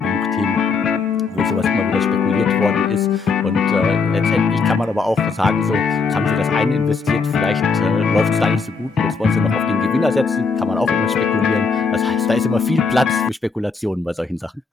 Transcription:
X:1
M:7/8
L:1/16
Q:1/4=111
K:Amix
V:1 name="Clean electric guitar"
[A,CEA]3 [CEA] [A,CEA] [CEA] [A,CEA]3 z [A,CEA]2 [A,CEA]2 | [G,B,DF]3 [B,DF] [G,B,DF] [B,DF] [G,B,DF]3 z [G,B,DF]2 [G,B,DF]2 | [A,,E,A,CE]3 [A,CE] [A,,E,A,CE] [A,CE] [E,A,CE]3 z [E,A,CE]2 [A,,E,A,CE]2 | [D,A,DF]3 [A,DF] [D,A,DF] [A,DF] [D,A,DF]3 z [D,A,DF]2 [D,A,DF]2 |
[A,,E,A,CE]3 [A,CE] [A,,E,A,CE] [A,CE] [E,A,CE]3 z [E,A,CE]2 [A,,E,A,CE]2 | [A,B,EAc]8- [A,B,EAc]2 [A,B,EAc]2 [A,B,EAc]2 | [A,B,EAc]8- [A,B,EAc]2 [A,B,EAc]2 [A,B,EAc]2 |]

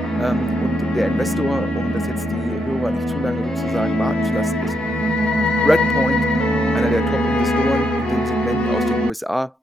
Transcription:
X:1
M:4/4
L:1/8
Q:1/4=53
K:Alyd
V:1 name="Cello"
C4- C z E2 | B3 A G2 F2 |]
V:2 name="Cello"
A,6 A,2 | A,6 A,2 |]
V:3 name="Cello"
A, G, F, G, A, B, C A,- | A,2 B, C B,2 A, B, |]
V:4 name="Cello" clef=bass
E,,8 | D,,8 |]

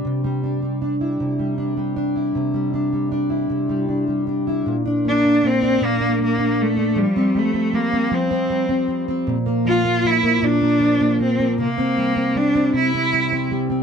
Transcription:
X:1
M:6/8
L:1/16
Q:3/8=52
K:Cmix
V:1 name="Cello"
z12 | z12 | z2 D2 C2 B,2 B,2 A,2 | G,2 A,2 B,2 C4 z2 |
z2 F2 E2 D4 C2 | B,4 D2 E4 z2 |]
V:2 name="Steel-string acoustic guitar"
C, G, D G, D E C, G, D G, D E | C, G, D G, D E C, G, D G, D E | B,, D B, D B, D B,, D B, D2 D | F, C G, C G, C F, C G, C G, C |
B,, B, F, B, F, B, B,, B, F, B, F, B, | C, C G, C G, C C, C G, C G, C |]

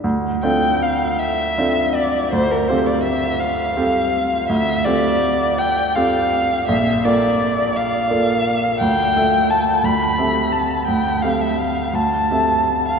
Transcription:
X:1
M:6/8
L:1/16
Q:3/8=55
K:Dm
V:1 name="Violin"
z2 g2 f2 e4 d2 | c B c d e2 f6 | e2 d4 g2 f4 | e2 d4 f6 |
g4 a2 =b4 a2 | g2 f e f2 a4- a f |]
V:2 name="Grand piano"
D,,2 [CDFA]6 [CDFA]4 | D,,2 [CFGA]6 [CFGA]4 | D,,2 [CFGA]6 [CFGA]4 | B,,,2 [B,FAd]6 [B,FAd]4 |
D,,2 [A,FAe]4 D,,2 [CGAe]4 | D,,2 [CGAf]4 D,,2 [CGAe]4 |]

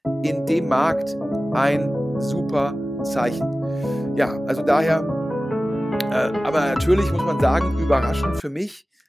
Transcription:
X:1
M:4/4
L:1/16
Q:1/4=143
K:C#phr
V:1 name="Upright piano"
[Ee]2 [Cc]2 [B,B]4 [Cc]3 [Dd] [Ee]2 [Dd]2 | [Cc]2 [B,B]2 [Cc]8 [Cc]4 | [Ee]2 [Cc]2 [B,B]4 [Cc]3 [Dd] [Ee]2 [Dd]2 | [Cc]2 [B,B]2 [A,A]4 [G,G]2 [A,A]2 [G,G]2 z2 |
[ee']2 [cc']2 [Bb]4 [cc']3 [dd'] [ee']2 [dd']2 |]
V:2 name="Grand piano" clef=bass
C,4 G,2 C2 c4 G,2 E,2 | C,4 G,2 C2 c4 G,2 E,2 | C,4 G,2 C2 c4 G,2 E,2 | C,6 C2 c4 G,2 E,2 |
C,4 G,2 C2 c4 G,2 E,2 |]
V:3 name="Ambient pad" clef=bass
[C,E,E]16- | [C,E,E]16- | [C,E,E]16- | [C,E,E]16 |
[C,E,E]16 |]
V:4 name="808-style bass" clef=bass
z16 | z16 | z16 | z16 |
C,,3 G,, z2 C,,8- C,,2 |]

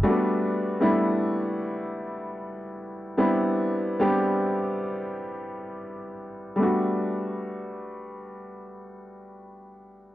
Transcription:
X:1
M:4/4
L:1/8
Q:"Swing 16ths" 1/4=71
K:G
V:1 name="Upright piano"
[G,A,_B,=B,DF]2 [G,A,B,DE]3 z3 | [G,B,CDE]2 [G,B,CDG]3 z3 | [G,A,B,DF]8 |]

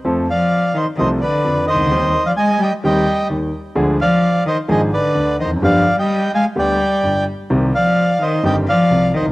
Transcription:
X:1
M:4/4
L:1/16
Q:1/4=129
K:Cm
V:1 name="Bandoneon"
z2 [df]4 [ce]2 [ce]2 [=Bd]4 [ce]2- | [ce]3 [df] [ea]2 [eg]2 [eg]4 z4 | z2 [df]4 [ce]2 [Ae]2 [=Bd]4 [ce]2 | [df]3 [eg]3 [fa]2 [dg]6 z2 |
z2 [df]4 [ce]2 [eg]2 [df]4 [ce]2 |]
V:2 name="Hollow-body jazz guitar"
c z12 z3 | z16 | z16 | z16 |
z16 |]
V:3 name="Cello" clef=bass
z2 F,4 E,2 E,2 D,4 E,2- | E,3 F, A,2 G,2 G,4 z4 | z2 F,4 E,2 E,2 D,4 E,2 | F,3 G,3 A,2 G,6 z2 |
z2 F,4 E,2 G,2 F,4 E,2 |]
V:4 name="Grand piano" clef=bass
[F,,F,=A,C=A]2 z6 [C,,C,F,A,CA]2 z2 [F,,F,]2 z/2 C,,/2 _D,,/2 =D,,/2 | [E,,E,G,CG]2 z6 [E,,E,G,CG]2 z2 [E,,E,]2 z2 | [D,,D,F,A,DA]2 z6 [A,,,A,,F,A,DA]2 z2 [D,,D,]2 z/2 =E,,/2 F,,/2 ^F,,/2 | [G,,,G,,D,G,=B,G]2 z6 [D,,D,G,B,G]2 z2 [G,,,G,,]2 z2 |
[C,,C,E,G,CG]2 z6 [G,,,G,,E,G,CG]2 z2 [C,,C,]2 z/2 =B,,,/2 C,,/2 z/2 |]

